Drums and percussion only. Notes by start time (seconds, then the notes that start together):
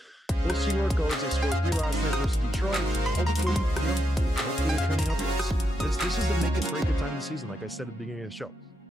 0.29 kick, closed hi-hat
0.50 cross-stick, closed hi-hat
0.70 closed hi-hat
0.90 kick, closed hi-hat
1.11 clap, closed hi-hat
1.31 closed hi-hat
1.52 closed hi-hat
1.72 kick, closed hi-hat, open hi-hat
1.79 closed hi-hat
1.93 closed hi-hat
2.13 cross-stick, closed hi-hat
2.24 kick
2.33 closed hi-hat
2.54 kick, closed hi-hat
2.74 clap, closed hi-hat
2.95 closed hi-hat
3.15 closed hi-hat
3.35 closed hi-hat, open hi-hat
3.42 closed hi-hat
3.56 kick, closed hi-hat
3.76 cross-stick, closed hi-hat
3.97 closed hi-hat
4.17 kick, closed hi-hat
4.38 clap, closed hi-hat
4.58 closed hi-hat
4.78 closed hi-hat
4.99 kick, open hi-hat
5.03 closed hi-hat
5.06 closed hi-hat
5.19 closed hi-hat
5.39 cross-stick, closed hi-hat
5.51 kick
5.60 closed hi-hat
5.80 kick, closed hi-hat
6.01 clap, closed hi-hat
6.21 closed hi-hat
6.41 closed hi-hat
6.62 closed hi-hat, open hi-hat
6.69 closed hi-hat
6.82 kick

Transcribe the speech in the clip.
We'll see where it goes. They scored three last night versus Detroit. Hopefully, you know, hopefully they're trending upwards. This this is the make it break it time of the season, like I said at the beginning of the show.